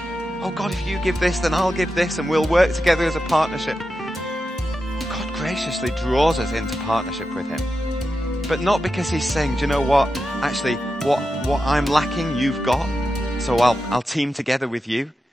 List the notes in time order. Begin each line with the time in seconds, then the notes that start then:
Already playing: D3 G3 A#3 F4 A#4
0.72 D4, kick, closed hi-hat
0.94 A4
1.15 F4 F5, kick
1.58 G4, snare, closed hi-hat
2.44 A3 C4, kick, closed hi-hat
2.87 C4 C5
3.29 A3 A4, snare, closed hi-hat
3.73 A5
3.80 A#4
3.90 A4
3.99 G4
4.08 A4
4.15 C4 C5, closed hi-hat
4.58 E4 C6, kick
4.74 D5
4.81 C5
5.01 F4, snare, closed hi-hat
5.45 E5
5.86 C4 F5 C6, kick, closed hi-hat
6.30 C4
6.72 A3, snare, closed hi-hat
7.58 C4, kick, closed hi-hat
8.01 E3, kick
8.44 F4, snare, closed hi-hat
8.65 high tom
8.86 A4, mid tom
9.08 floor tom
9.29 G2 D3 G3 A#3 D4 G4 A#4 A#5, kick, ride
9.71 G3 A#3 D4 G4
10.14 G3 A#3 D4 D5, snare, ride, tambourine
10.18 G4
10.57 A#3 D4 G4
10.61 G3
11.00 G2 D3 G3 A#3 D4 G4 E5, ride
11.42 G3 F4 G4, kick
11.85 G3 A#3 D4 G4 D5, snare, ride, tambourine
12.28 A#3 D4 G4
12.32 G3
12.72 G2 D3 G3 A#3 D4 G4 A#4, kick, ride
13.15 G3 A#3 D4 G4
13.57 G3 A#3 D4 G4, snare, ride, tambourine